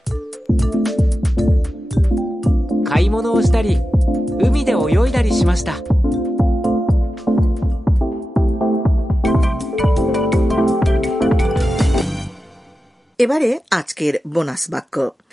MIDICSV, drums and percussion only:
0, 0, Header, 1, 2, 480
1, 0, Start_track
1, 0, Key_signature, -1, "minor"
1, 0, Tempo, 491803
1, 481, Time_signature, 4, 2, 24, 8
1, 11725, End_track
2, 0, Start_track
2, 0, Title_t, "Drums"
2, 481, Note_on_c, 9, 36, 103
2, 578, Note_off_c, 9, 36, 0
2, 720, Note_on_c, 9, 46, 100
2, 818, Note_off_c, 9, 46, 0
2, 961, Note_on_c, 9, 36, 108
2, 1058, Note_off_c, 9, 36, 0
2, 1200, Note_on_c, 9, 46, 82
2, 1201, Note_on_c, 9, 36, 58
2, 1298, Note_off_c, 9, 36, 0
2, 1298, Note_off_c, 9, 46, 0
2, 1441, Note_on_c, 9, 36, 101
2, 1538, Note_off_c, 9, 36, 0
2, 1681, Note_on_c, 9, 46, 96
2, 1778, Note_off_c, 9, 46, 0
2, 1921, Note_on_c, 9, 36, 102
2, 2018, Note_off_c, 9, 36, 0
2, 2161, Note_on_c, 9, 46, 84
2, 2258, Note_off_c, 9, 46, 0
2, 2401, Note_on_c, 9, 36, 108
2, 2498, Note_off_c, 9, 36, 0
2, 2640, Note_on_c, 9, 46, 106
2, 2738, Note_off_c, 9, 46, 0
2, 2881, Note_on_c, 9, 36, 114
2, 2978, Note_off_c, 9, 36, 0
2, 3121, Note_on_c, 9, 46, 92
2, 3218, Note_off_c, 9, 46, 0
2, 3361, Note_on_c, 9, 36, 105
2, 3458, Note_off_c, 9, 36, 0
2, 3600, Note_on_c, 9, 46, 102
2, 3601, Note_on_c, 9, 36, 57
2, 3698, Note_off_c, 9, 36, 0
2, 3698, Note_off_c, 9, 46, 0
2, 3841, Note_on_c, 9, 36, 108
2, 3938, Note_off_c, 9, 36, 0
2, 4081, Note_on_c, 9, 46, 91
2, 4178, Note_off_c, 9, 46, 0
2, 4321, Note_on_c, 9, 36, 115
2, 4418, Note_off_c, 9, 36, 0
2, 4561, Note_on_c, 9, 46, 103
2, 4658, Note_off_c, 9, 46, 0
2, 4801, Note_on_c, 9, 36, 117
2, 4898, Note_off_c, 9, 36, 0
2, 5040, Note_on_c, 9, 46, 89
2, 5041, Note_on_c, 9, 36, 62
2, 5138, Note_off_c, 9, 36, 0
2, 5138, Note_off_c, 9, 46, 0
2, 5280, Note_on_c, 9, 36, 107
2, 5378, Note_off_c, 9, 36, 0
2, 5520, Note_on_c, 9, 46, 100
2, 5618, Note_off_c, 9, 46, 0
2, 5761, Note_on_c, 9, 36, 109
2, 5858, Note_off_c, 9, 36, 0
2, 6000, Note_on_c, 9, 46, 91
2, 6098, Note_off_c, 9, 46, 0
2, 6241, Note_on_c, 9, 36, 113
2, 6338, Note_off_c, 9, 36, 0
2, 6480, Note_on_c, 9, 46, 107
2, 6578, Note_off_c, 9, 46, 0
2, 6721, Note_on_c, 9, 36, 114
2, 6818, Note_off_c, 9, 36, 0
2, 6960, Note_on_c, 9, 46, 90
2, 7058, Note_off_c, 9, 46, 0
2, 7201, Note_on_c, 9, 36, 107
2, 7298, Note_off_c, 9, 36, 0
2, 7440, Note_on_c, 9, 46, 100
2, 7441, Note_on_c, 9, 36, 57
2, 7538, Note_off_c, 9, 36, 0
2, 7538, Note_off_c, 9, 46, 0
2, 7681, Note_on_c, 9, 36, 112
2, 7778, Note_off_c, 9, 36, 0
2, 7920, Note_on_c, 9, 46, 92
2, 8018, Note_off_c, 9, 46, 0
2, 8161, Note_on_c, 9, 36, 110
2, 8161, Note_on_c, 9, 42, 70
2, 8258, Note_off_c, 9, 36, 0
2, 8258, Note_off_c, 9, 42, 0
2, 8296, Note_on_c, 9, 42, 46
2, 8393, Note_off_c, 9, 42, 0
2, 8401, Note_on_c, 9, 46, 98
2, 8498, Note_off_c, 9, 46, 0
2, 8640, Note_on_c, 9, 42, 68
2, 8641, Note_on_c, 9, 36, 116
2, 8738, Note_off_c, 9, 36, 0
2, 8738, Note_off_c, 9, 42, 0
2, 8776, Note_on_c, 9, 42, 47
2, 8873, Note_off_c, 9, 42, 0
2, 8881, Note_on_c, 9, 36, 56
2, 8881, Note_on_c, 9, 46, 87
2, 8978, Note_off_c, 9, 36, 0
2, 8978, Note_off_c, 9, 46, 0
2, 9121, Note_on_c, 9, 36, 108
2, 9121, Note_on_c, 9, 42, 66
2, 9218, Note_off_c, 9, 36, 0
2, 9218, Note_off_c, 9, 42, 0
2, 9256, Note_on_c, 9, 42, 44
2, 9353, Note_off_c, 9, 42, 0
2, 9361, Note_on_c, 9, 46, 99
2, 9458, Note_off_c, 9, 46, 0
2, 9601, Note_on_c, 9, 36, 103
2, 9601, Note_on_c, 9, 42, 69
2, 9698, Note_off_c, 9, 36, 0
2, 9698, Note_off_c, 9, 42, 0
2, 9736, Note_on_c, 9, 42, 47
2, 9833, Note_off_c, 9, 42, 0
2, 9840, Note_on_c, 9, 46, 85
2, 9938, Note_off_c, 9, 46, 0
2, 10080, Note_on_c, 9, 42, 73
2, 10081, Note_on_c, 9, 36, 105
2, 10178, Note_off_c, 9, 36, 0
2, 10178, Note_off_c, 9, 42, 0
2, 10216, Note_on_c, 9, 42, 49
2, 10313, Note_off_c, 9, 42, 0
2, 10320, Note_on_c, 9, 46, 100
2, 10418, Note_off_c, 9, 46, 0
2, 10561, Note_on_c, 9, 36, 112
2, 10561, Note_on_c, 9, 42, 72
2, 10658, Note_off_c, 9, 36, 0
2, 10658, Note_off_c, 9, 42, 0
2, 10695, Note_on_c, 9, 42, 49
2, 10793, Note_off_c, 9, 42, 0
2, 10800, Note_on_c, 9, 46, 84
2, 10898, Note_off_c, 9, 46, 0
2, 11040, Note_on_c, 9, 42, 73
2, 11041, Note_on_c, 9, 36, 105
2, 11138, Note_off_c, 9, 36, 0
2, 11138, Note_off_c, 9, 42, 0
2, 11175, Note_on_c, 9, 42, 47
2, 11273, Note_off_c, 9, 42, 0
2, 11280, Note_on_c, 9, 46, 99
2, 11281, Note_on_c, 9, 36, 54
2, 11378, Note_off_c, 9, 36, 0
2, 11378, Note_off_c, 9, 46, 0
2, 11521, Note_on_c, 9, 36, 100
2, 11521, Note_on_c, 9, 42, 73
2, 11618, Note_off_c, 9, 36, 0
2, 11618, Note_off_c, 9, 42, 0
2, 11655, Note_on_c, 9, 42, 51
2, 11725, Note_off_c, 9, 42, 0
2, 11725, End_track
0, 0, End_of_file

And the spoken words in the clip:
কাইমোনো ও শিমাস্তা। এবারে আজকের বোনাস বাক্য।